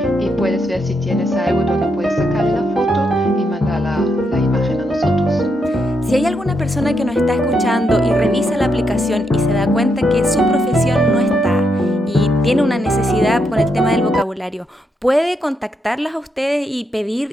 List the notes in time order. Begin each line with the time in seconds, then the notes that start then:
0.03 A#1 C4 C5
0.26 A#3 A#4
0.38 G#3 A#3 C4 D4
0.75 F1
1.10 G#3 A#3 C4 D4
1.32 D4 D5
1.47 D#2 G3 F4 F5
1.68 G4 G5
1.82 G3 D4 D#4 F4 F5
2.04 D#4 D#5
2.17 A#1 D3
2.40 F4 F5
2.53 G3 D4 D#4 F4
2.76 G4 G5
2.88 G2 G#4 G#5
3.11 G4 G5
3.25 G#3 B3 F4 G4
3.61 D2
3.96 G#3 B3 F4 G4
4.18 A#3 A#4
4.32 C2 C3
4.54 C4 C5
4.68 A#3 C4 D4 D#4
4.90 D#4 D#5
5.03 G1 G2 F4 F5
5.26 D4 D5
5.38 A#3 C4 D4 D#4 A#4
5.62 D#4 D#5
5.74 B1
6.08 A3 B3 D#4
6.45 F#1
6.81 A3 B3 D#4
7.16 E2 E3 B3 B4
7.39 D4 D5
7.53 G3 A3 D4 E4 F#4 F#5
7.88 B1 B2 E4 E5
8.11 D4 D5
8.24 G3 A3 D4 E4 F#4
8.46 D4 D5
8.60 B1 B2
8.95 A3 B3 D4
9.30 A#1 D3
9.66 G#3 A#3 C4 D4
10.01 A1 B3 B4
10.24 D4 D5
10.37 G3 A3 C4 F#4 F#5
10.72 E1 E4 E5
10.96 D4 D5
11.08 G3 A3 C4
11.31 D4 D5
11.44 G2 B3
11.79 F3 G3 B3
12.15 D2 D3
12.50 F3 G3 B3
12.85 C2 G4 G5
13.08 F#4 F#5
13.20 E3 F#3 B3 C4 D4
13.56 G1 E4 E5
13.77 F#4 F#5
13.91 E3 F#3 B3 C4 D4
14.14 B4 B5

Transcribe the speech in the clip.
y puedes ver si tienes algo donde puedes sacarle la foto y mandar la imagen a nosotros. Si hay alguna persona que nos está escuchando y revisa la aplicación y se da cuenta que su profesión no está y tiene una necesidad con el tema del vocabulario, ¿puede contactarlas a ustedes y pedir